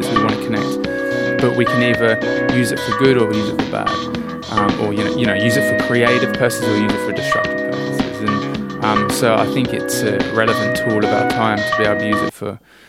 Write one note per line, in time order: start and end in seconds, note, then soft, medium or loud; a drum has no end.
0.00 0.12 C#3 loud
0.00 0.26 G#3 medium
0.00 0.26 C#4 medium
0.00 0.26 D#4 medium
0.00 0.26 F#4 medium
0.00 0.26 B4 medium
0.00 open hi-hat loud
0.00 downlifter medium
0.16 0.25 C#3 loud
0.16 closed hi-hat medium
0.16 high woodblock medium
0.29 0.49 C#2 loud
0.29 0.81 G#3 medium
0.29 0.81 C#4 medium
0.29 0.81 D#4 medium
0.29 0.81 F#4 medium
0.29 0.81 B4 loud
0.29 kick loud
0.29 snare loud
0.29 open hi-hat medium
0.44 closed hi-hat medium
0.56 0.67 C#3 loud
0.56 open hi-hat loud
0.71 closed hi-hat medium
0.83 0.95 B1 loud
0.83 2.18 A#2 medium
0.83 2.18 C#4 medium
0.83 2.19 D#4 medium
0.83 2.19 F#4 medium
0.83 2.19 B4 loud
0.83 1.69 C#5 loud
0.83 kick loud
0.83 closed hi-hat medium
0.98 closed hi-hat medium
1.11 1.22 B2 medium
1.11 open hi-hat loud
1.26 1.35 B2 medium
1.26 closed hi-hat medium
1.39 1.49 B1 medium
1.39 kick loud
1.39 snare loud
1.39 closed hi-hat medium
1.54 closed hi-hat medium
1.66 1.77 B2 medium
1.66 2.24 D#5 loud
1.66 open hi-hat loud
1.66 high woodblock medium
1.81 1.96 B2 medium
1.81 closed hi-hat medium
1.94 2.23 B1 medium
1.94 kick loud
1.94 closed hi-hat medium
2.08 closed hi-hat medium
2.21 2.75 A#2 loud
2.21 2.32 B2 loud
2.21 2.75 C#4 medium
2.21 2.75 D#4 medium
2.21 2.75 F#4 medium
2.21 2.75 B4 loud
2.21 2.79 C#5 loud
2.21 open hi-hat loud
2.36 2.45 B2 loud
2.36 closed hi-hat medium
2.49 2.69 B1 loud
2.49 kick loud
2.49 snare loud
2.49 closed hi-hat medium
2.65 closed hi-hat medium
2.77 2.87 E1 loud
2.77 3.60 B4 medium
2.77 open hi-hat loud
2.91 closed hi-hat medium
2.91 high woodblock medium
3.03 3.15 E2 loud
3.03 4.38 G#3 medium
3.03 4.38 B3 medium
3.03 4.39 D#4 medium
3.03 4.39 E4 medium
3.03 4.39 B4 loud
3.03 kick loud
3.03 closed hi-hat medium
3.19 closed hi-hat soft
3.32 3.42 E1 medium
3.32 open hi-hat loud
3.47 3.56 E1 medium
3.47 closed hi-hat medium
3.59 3.70 E2 medium
3.59 kick loud
3.59 snare loud
3.59 closed hi-hat medium
3.75 closed hi-hat medium
3.87 3.97 E1 medium
3.87 open hi-hat loud
3.87 high woodblock medium
4.02 4.16 E1 medium
4.02 closed hi-hat medium
4.14 4.34 E2 medium
4.14 kick loud
4.14 closed hi-hat medium
4.29 closed hi-hat medium
4.42 4.52 E1 medium
4.42 open hi-hat loud
4.56 4.71 E1 medium
4.56 4.94 G#3 medium
4.56 4.94 B3 medium
4.56 4.94 D#4 medium
4.56 4.94 E4 medium
4.56 4.94 B4 medium
4.56 closed hi-hat medium
4.56 high woodblock medium
4.69 4.89 E2 medium
4.69 kick loud
4.69 snare loud
4.69 open hi-hat medium
4.84 closed hi-hat medium
4.96 5.17 E1 medium
4.96 5.21 G#3 medium
4.96 5.21 B3 medium
4.96 5.21 D#4 medium
4.96 5.21 E4 medium
4.96 5.22 B4 medium
4.96 open hi-hat loud
5.12 closed hi-hat medium
5.23 5.35 G#1 loud
5.23 6.58 G#3 medium
5.23 6.59 B3 medium
5.23 6.59 D#4 medium
5.23 6.59 F#4 medium
5.23 6.59 B4 medium
5.23 6.03 D#5 loud
5.23 kick loud
5.23 closed hi-hat medium
5.40 closed hi-hat medium
5.52 5.62 G#2 medium
5.52 open hi-hat medium
5.67 5.76 G#2 medium
5.67 closed hi-hat medium
5.79 5.90 G#1 medium
5.79 kick loud
5.79 snare loud
5.79 closed hi-hat medium
5.94 closed hi-hat medium
6.07 6.17 G#2 medium
6.07 6.63 C#5 loud
6.07 open hi-hat loud
6.07 high woodblock medium
6.21 6.36 G#2 medium
6.21 closed hi-hat medium
6.34 6.64 G#1 medium
6.34 kick loud
6.34 closed hi-hat medium
6.50 closed hi-hat medium
6.62 6.72 G#2 loud
6.62 7.15 G#3 loud
6.62 7.15 B3 medium
6.62 7.16 D#4 medium
6.62 7.16 F#4 medium
6.62 7.10 B4 medium
6.62 7.16 B4 loud
6.62 open hi-hat loud
6.77 6.86 G#2 loud
6.77 closed hi-hat medium
6.89 7.10 G#1 loud
6.89 kick loud
6.89 snare loud
6.89 closed hi-hat medium
7.05 closed hi-hat medium
7.11 7.19 E5 medium
7.17 7.27 C#3 loud
7.17 7.72 D#5 medium
7.17 open hi-hat loud
7.32 closed hi-hat medium
7.32 high woodblock medium
7.44 7.55 C#2 loud
7.44 8.79 G#3 medium
7.44 8.79 C#4 medium
7.44 8.79 D#4 medium
7.44 8.79 F#4 medium
7.44 8.80 B4 loud
7.44 kick loud
7.44 closed hi-hat medium
7.58 closed hi-hat medium
7.72 7.82 C#3 medium
7.72 open hi-hat loud
7.86 7.96 C#3 medium
7.86 closed hi-hat soft
7.99 8.10 C#2 medium
7.99 kick loud
7.99 snare loud
7.99 closed hi-hat medium
8.14 closed hi-hat medium
8.27 8.38 C#3 medium
8.27 open hi-hat loud
8.27 high woodblock medium
8.42 8.56 C#3 medium
8.42 closed hi-hat medium
8.54 8.84 C#2 medium
8.54 kick loud
8.54 closed hi-hat medium
8.70 closed hi-hat medium
8.82 8.92 C#3 loud
8.82 9.06 G#3 medium
8.82 9.07 C#4 medium
8.82 9.07 D#4 medium
8.82 9.07 F#4 medium
8.82 9.07 B4 medium
8.82 open hi-hat loud
8.96 9.06 C#3 loud
8.96 closed hi-hat medium
8.96 high woodblock medium
9.09 9.30 C#2 loud
9.09 9.61 G#3 medium
9.09 9.62 C#4 medium
9.09 9.62 D#4 medium
9.09 9.62 F#4 medium
9.09 9.62 B4 loud
9.09 kick loud
9.09 snare loud
9.09 open hi-hat medium
9.24 closed hi-hat medium
9.37 9.48 C#3 loud
9.37 open hi-hat loud
9.52 closed hi-hat soft
9.64 9.75 B1 loud
9.64 10.99 A#2 medium
9.64 10.99 C#4 medium
9.64 10.99 D#4 medium
9.64 11.00 F#4 medium
9.64 11.00 B4 loud
9.64 10.49 C#5 medium
9.64 kick loud
9.64 closed hi-hat medium
9.79 closed hi-hat medium
9.92 10.03 B2 medium
9.92 open hi-hat medium
10.07 10.16 B2 medium
10.07 closed hi-hat medium
10.20 10.30 B1 medium
10.20 kick loud
10.20 snare loud
10.20 closed hi-hat medium
10.35 closed hi-hat medium
10.47 10.58 B2 medium
10.47 11.01 D#5 loud
10.47 open hi-hat loud
10.47 high woodblock medium
10.62 10.77 B2 medium
10.62 closed hi-hat medium
10.75 11.04 B1 medium
10.75 kick loud
10.75 closed hi-hat medium
10.90 closed hi-hat medium
11.02 11.56 A#2 loud
11.02 11.13 B2 loud
11.02 11.56 C#4 medium
11.02 11.56 D#4 medium
11.02 11.56 F#4 medium
11.02 11.56 B4 loud
11.02 11.59 F#5 loud
11.02 open hi-hat loud
11.17 11.26 B2 loud
11.17 closed hi-hat medium
11.30 11.50 B1 loud
11.30 kick loud
11.30 snare loud
11.30 closed hi-hat medium
11.44 closed hi-hat medium
11.57 11.68 E1 loud
11.57 12.29 D#5 loud
11.57 open hi-hat loud
11.72 closed hi-hat medium
11.72 high woodblock medium
11.84 11.95 E2 loud
11.84 12.29 G#3 medium
11.84 12.29 B3 medium
11.84 12.29 D#4 medium
11.84 12.29 E4 medium
11.84 12.29 B4 loud
11.84 kick loud
11.84 closed hi-hat medium
11.99 closed hi-hat medium
12.12 12.23 E1 medium
12.12 open hi-hat medium
12.12 high woodblock medium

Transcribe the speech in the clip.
is. We want to connect but we can either use it for good or we use it for bad. Um, or you know you know use it for creative purposes or use it for destructive purposes. And um, so I think it's a relevant tool of our time to be able to use it for